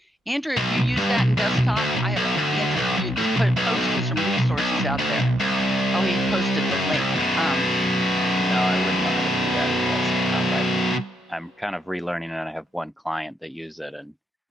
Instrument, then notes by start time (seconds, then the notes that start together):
distorted electric guitar
0.57 B1
0.78 B1
0.97 G2
1.18 B1
1.37 B1
1.57 B1
1.77 D2
1.97 B1
2.17 B1
2.37 D2
2.77 B1
2.97 B1
3.17 A2
3.37 B1
3.57 B1
3.77 B1
3.97 B1
4.17 G2
4.38 B1
4.58 B1
4.79 B1
4.99 D2
5.20 B1
5.40 C2
6.71 F#2
6.93 C2
7.15 B1 F#2 B2